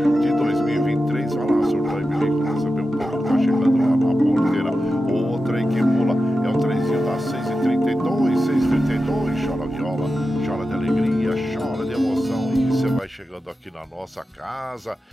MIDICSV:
0, 0, Header, 1, 3, 480
1, 0, Start_track
1, 0, Key_signature, -1, "minor"
1, 0, Tempo, 722892
1, 25, Time_signature, 3, 2, 24, 8
1, 8625, End_track
2, 0, Start_track
2, 0, Title_t, "Kalimba"
2, 0, Program_c, 0, 108
2, 32, Note_on_c, 0, 57, 76
2, 33, Note_on_c, 0, 62, 82
2, 269, Note_off_c, 0, 57, 0
2, 270, Note_on_c, 0, 69, 60
2, 395, Note_off_c, 0, 69, 0
2, 399, Note_on_c, 0, 57, 58
2, 502, Note_on_c, 0, 65, 72
2, 508, Note_off_c, 0, 57, 0
2, 743, Note_off_c, 0, 65, 0
2, 748, Note_on_c, 0, 57, 62
2, 799, Note_off_c, 0, 62, 0
2, 873, Note_off_c, 0, 57, 0
2, 873, Note_on_c, 0, 69, 66
2, 985, Note_off_c, 0, 69, 0
2, 985, Note_on_c, 0, 62, 70
2, 987, Note_on_c, 0, 65, 81
2, 1109, Note_on_c, 0, 69, 64
2, 1112, Note_off_c, 0, 62, 0
2, 1350, Note_off_c, 0, 69, 0
2, 1351, Note_on_c, 0, 57, 61
2, 1371, Note_off_c, 0, 65, 0
2, 1458, Note_off_c, 0, 57, 0
2, 1466, Note_on_c, 0, 57, 84
2, 1472, Note_on_c, 0, 69, 83
2, 1593, Note_off_c, 0, 57, 0
2, 1595, Note_off_c, 0, 69, 0
2, 1601, Note_on_c, 0, 57, 57
2, 1702, Note_on_c, 0, 69, 65
2, 1709, Note_off_c, 0, 57, 0
2, 1943, Note_off_c, 0, 69, 0
2, 1944, Note_on_c, 0, 57, 74
2, 2071, Note_off_c, 0, 57, 0
2, 2076, Note_on_c, 0, 69, 70
2, 2186, Note_off_c, 0, 69, 0
2, 2186, Note_on_c, 0, 60, 71
2, 2310, Note_on_c, 0, 69, 67
2, 2312, Note_off_c, 0, 60, 0
2, 2424, Note_on_c, 0, 60, 85
2, 2544, Note_off_c, 0, 60, 0
2, 2550, Note_off_c, 0, 69, 0
2, 2552, Note_on_c, 0, 60, 72
2, 2664, Note_off_c, 0, 60, 0
2, 2665, Note_on_c, 0, 69, 65
2, 2786, Note_on_c, 0, 62, 68
2, 2791, Note_off_c, 0, 69, 0
2, 2898, Note_on_c, 0, 57, 80
2, 2901, Note_off_c, 0, 62, 0
2, 2910, Note_on_c, 0, 53, 93
2, 3136, Note_on_c, 0, 69, 66
2, 3141, Note_off_c, 0, 57, 0
2, 3263, Note_on_c, 0, 57, 66
2, 3267, Note_off_c, 0, 69, 0
2, 3379, Note_off_c, 0, 57, 0
2, 3380, Note_on_c, 0, 65, 65
2, 3621, Note_off_c, 0, 65, 0
2, 3622, Note_on_c, 0, 57, 68
2, 3677, Note_off_c, 0, 53, 0
2, 3741, Note_on_c, 0, 69, 62
2, 3750, Note_off_c, 0, 57, 0
2, 3856, Note_on_c, 0, 60, 67
2, 3858, Note_off_c, 0, 69, 0
2, 3866, Note_on_c, 0, 57, 86
2, 3987, Note_off_c, 0, 60, 0
2, 3987, Note_on_c, 0, 69, 66
2, 4221, Note_off_c, 0, 57, 0
2, 4229, Note_off_c, 0, 69, 0
2, 4229, Note_on_c, 0, 57, 61
2, 4342, Note_off_c, 0, 57, 0
2, 4345, Note_on_c, 0, 50, 80
2, 4347, Note_on_c, 0, 69, 79
2, 4465, Note_on_c, 0, 57, 60
2, 4472, Note_off_c, 0, 69, 0
2, 4576, Note_on_c, 0, 69, 73
2, 4580, Note_off_c, 0, 57, 0
2, 4819, Note_off_c, 0, 69, 0
2, 4825, Note_on_c, 0, 57, 69
2, 4952, Note_off_c, 0, 57, 0
2, 4954, Note_on_c, 0, 69, 65
2, 5058, Note_on_c, 0, 60, 62
2, 5065, Note_off_c, 0, 69, 0
2, 5114, Note_off_c, 0, 50, 0
2, 5188, Note_off_c, 0, 60, 0
2, 5191, Note_on_c, 0, 69, 59
2, 5312, Note_on_c, 0, 53, 83
2, 5431, Note_off_c, 0, 69, 0
2, 5433, Note_on_c, 0, 60, 63
2, 5545, Note_off_c, 0, 60, 0
2, 5548, Note_on_c, 0, 69, 58
2, 5671, Note_on_c, 0, 60, 62
2, 5673, Note_off_c, 0, 69, 0
2, 5694, Note_off_c, 0, 53, 0
2, 5784, Note_off_c, 0, 60, 0
2, 5784, Note_on_c, 0, 57, 71
2, 5791, Note_on_c, 0, 50, 85
2, 6024, Note_off_c, 0, 57, 0
2, 6028, Note_on_c, 0, 69, 61
2, 6153, Note_off_c, 0, 69, 0
2, 6157, Note_on_c, 0, 57, 60
2, 6261, Note_on_c, 0, 69, 62
2, 6267, Note_off_c, 0, 57, 0
2, 6503, Note_off_c, 0, 69, 0
2, 6503, Note_on_c, 0, 57, 60
2, 6559, Note_off_c, 0, 50, 0
2, 6627, Note_on_c, 0, 69, 62
2, 6631, Note_off_c, 0, 57, 0
2, 6743, Note_off_c, 0, 69, 0
2, 6748, Note_on_c, 0, 57, 63
2, 6874, Note_off_c, 0, 57, 0
2, 6878, Note_on_c, 0, 69, 58
2, 7115, Note_on_c, 0, 57, 61
2, 7116, Note_off_c, 0, 69, 0
2, 7221, Note_off_c, 0, 57, 0
2, 7225, Note_on_c, 0, 69, 74
2, 7229, Note_on_c, 0, 57, 79
2, 7345, Note_off_c, 0, 57, 0
2, 7353, Note_off_c, 0, 69, 0
2, 7353, Note_on_c, 0, 57, 56
2, 7466, Note_off_c, 0, 57, 0
2, 7471, Note_on_c, 0, 69, 61
2, 7710, Note_off_c, 0, 69, 0
2, 7710, Note_on_c, 0, 57, 64
2, 7834, Note_on_c, 0, 69, 56
2, 7836, Note_off_c, 0, 57, 0
2, 7947, Note_off_c, 0, 69, 0
2, 7948, Note_on_c, 0, 60, 58
2, 8075, Note_off_c, 0, 60, 0
2, 8077, Note_on_c, 0, 69, 59
2, 8317, Note_off_c, 0, 69, 0
2, 8320, Note_on_c, 0, 60, 60
2, 8431, Note_off_c, 0, 60, 0
2, 8435, Note_on_c, 0, 69, 64
2, 8559, Note_off_c, 0, 69, 0
2, 8559, Note_on_c, 0, 57, 59
2, 8625, Note_off_c, 0, 57, 0
2, 8625, End_track
3, 0, Start_track
3, 0, Title_t, "Ambient pad"
3, 0, Program_c, 1, 92
3, 0, Note_on_c, 1, 50, 77
3, 0, Note_on_c, 1, 65, 85
3, 28, Note_on_c, 1, 57, 70
3, 1439, Note_off_c, 1, 50, 0
3, 1444, Note_off_c, 1, 65, 0
3, 1461, Note_on_c, 1, 64, 79
3, 1462, Note_on_c, 1, 48, 70
3, 2887, Note_off_c, 1, 64, 0
3, 2903, Note_on_c, 1, 65, 88
3, 4316, Note_off_c, 1, 48, 0
3, 4346, Note_on_c, 1, 50, 72
3, 5758, Note_off_c, 1, 65, 0
3, 5759, Note_off_c, 1, 57, 0
3, 5771, Note_off_c, 1, 50, 0
3, 5790, Note_on_c, 1, 50, 75
3, 5793, Note_on_c, 1, 57, 69
3, 5798, Note_on_c, 1, 65, 78
3, 7215, Note_off_c, 1, 50, 0
3, 7219, Note_off_c, 1, 65, 0
3, 7236, Note_on_c, 1, 48, 76
3, 7240, Note_on_c, 1, 64, 88
3, 8625, Note_off_c, 1, 48, 0
3, 8625, Note_off_c, 1, 57, 0
3, 8625, Note_off_c, 1, 64, 0
3, 8625, End_track
0, 0, End_of_file